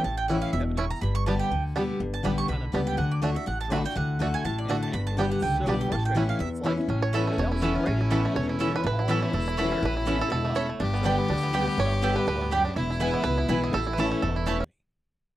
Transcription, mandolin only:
X:1
M:4/4
L:1/8
Q:"Swing" 1/4=245
K:Amix
V:1 name="Mandolin"
a g f =f e z c' _b | b c' a g2 z3 | z a b c' b3 g | f d c e f a b g |
f3 ^g a d f a | b a g f g B d g | a g f =f e z3 | z2 [CAeb] z3 [CAeb] z |
z2 [CAeb] z3 [CAeb] z | z2 [CAeb] z3 [CAeb] z | z2 [CAeb] z3 [CAeb] z | z2 [B,Gdg] z3 [B,Gdg] z |
z2 [B,Gdg] z3 [B,Gdg] z | z2 [B,EB^g] z3 [B,EBg] z | z2 [A,Eca] z3 [A,Eca] z |]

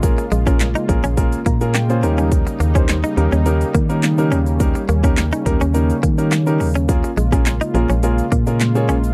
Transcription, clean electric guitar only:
X:1
M:4/4
L:1/16
Q:1/4=105
K:Bbdor
V:1 name="Clean electric guitar"
z2 A, D z E z D z2 B, z B, z2 D | z2 B, D z E z D z2 B, z3 D z | z2 B, D z E z D z2 B, z B, z2 D | z2 A, D z E z D z2 B, z3 D z |]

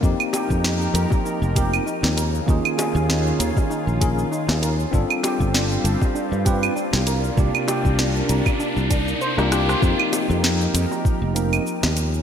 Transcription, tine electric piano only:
X:1
M:4/4
L:1/16
Q:"Swing 16ths" 1/4=98
K:Fm
V:1 name="Tine electric piano"
[B,CEG]8- [B,CEG]2 [B,CEB]2 z4 | [B,DFA]8- [B,DFA]2 [B,DFB]2 z4 | [C=DF=A]8- [CDFA]2 [CDF=B]2 z4 | [B,=DFG]8- [B,DFG]2 z3 [B,DFG] [B,DFG]2 |
[B,CEG]8- [B,CEG]2 [B,CEB]2 z4 |]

